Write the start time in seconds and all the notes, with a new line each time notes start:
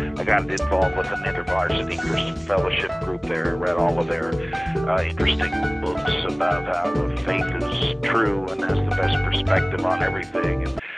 Already playing: D2 A3 D4 F#4 E5
0.16 cross-stick, closed hi-hat
0.28 D3 A3 D4 F#4, closed hi-hat
0.38 kick, closed hi-hat, cowbell
0.50 cross-stick
0.60 D2 D5, closed hi-hat
0.71 A3 D4 F#4, closed hi-hat
0.82 F#5, kick, closed hi-hat, cowbell
0.93 F#5
0.98 F#5
1.04 F#5, cross-stick, closed hi-hat
1.14 D3 F#5, closed hi-hat
1.22 F#5, kick, closed hi-hat
1.26 F#5, cowbell
1.35 F#5
1.47 D#2 F#5, cross-stick, closed hi-hat
1.59 closed hi-hat
1.69 E2 B3 E4 G4 E5, kick, closed hi-hat, cowbell
1.91 cross-stick, closed hi-hat
1.98 F#5
2.03 E3 B3 E4 F#4, closed hi-hat
2.13 E5, kick, closed hi-hat, cowbell
2.25 cross-stick
2.35 E2, closed hi-hat
2.48 closed hi-hat
2.57 D5, kick, closed hi-hat, cowbell
2.79 cross-stick, closed hi-hat
2.89 E3 E5, closed hi-hat
3.01 kick, closed hi-hat, cowbell
3.22 E3 B3 E4 F#4, cross-stick, closed hi-hat
3.35 closed hi-hat
3.45 E2 B3 E4 G4 A4, kick, closed hi-hat, cowbell
3.66 cross-stick, closed hi-hat
3.77 E3 B3 E4 A4, closed hi-hat
3.88 G4, kick, closed hi-hat, cowbell
4.00 cross-stick
4.10 E2, closed hi-hat
4.18 B3 E4 F#4 B4
4.22 closed hi-hat
4.32 kick, closed hi-hat, cowbell
4.53 G5, cross-stick, closed hi-hat
4.66 E3, closed hi-hat
4.75 G4, kick, closed hi-hat, cowbell
4.97 E2, cross-stick, closed hi-hat
5.10 closed hi-hat
5.19 D2 A3 D4 F#4, kick, crash, cowbell
5.41 F#5, cross-stick, closed hi-hat
5.52 D2 A3 D4 E4 G5, closed hi-hat
5.63 F#5, kick, closed hi-hat, cowbell
5.85 A3 D4 A4, closed hi-hat
5.95 D3 E5, cross-stick, closed hi-hat
6.05 F#5, kick, closed hi-hat, cowbell
6.29 A3 D4 F#4, cross-stick, closed hi-hat
6.41 G5, closed hi-hat
6.50 F#5, kick, closed hi-hat, cowbell
6.73 closed hi-hat
6.84 A3 D4 A4 D5, closed hi-hat
6.94 B1 B3 D4 F#4, kick, closed hi-hat, cowbell
7.17 cross-stick, closed hi-hat
7.27 B1 B3 D4 F#4 E5, closed hi-hat
7.38 F#5, kick, closed hi-hat, cowbell
7.59 B3 D4 F#4 D5, closed hi-hat
7.71 B2, cross-stick, closed hi-hat
7.81 kick, closed hi-hat, cowbell
8.02 B3 D4 A4 D5, cross-stick, closed hi-hat
8.15 closed hi-hat
8.23 B4, kick, closed hi-hat, cowbell
8.46 G4, cross-stick, closed hi-hat
8.58 B3 D4 F#4, cross-stick, closed hi-hat
8.69 G1 B3 D4 G4, kick, closed hi-hat, cowbell
8.91 F#5, cross-stick, closed hi-hat
9.02 G1 B3 D4 G4 G5, closed hi-hat
9.13 F#5, kick, closed hi-hat, cowbell
9.34 B3 D4 G4, closed hi-hat
9.45 G2 E5, cross-stick, closed hi-hat
9.56 F#5, kick, closed hi-hat, cowbell
9.78 B3 D4 E4, cross-stick, closed hi-hat
9.90 G5, closed hi-hat
10.00 F#5, kick, closed hi-hat, cowbell
10.22 closed hi-hat
10.33 B3 D4 E4 D5, closed hi-hat
10.43 C2 C4 E4 G4, kick, closed hi-hat, cowbell
10.65 cross-stick, closed hi-hat
10.76 C2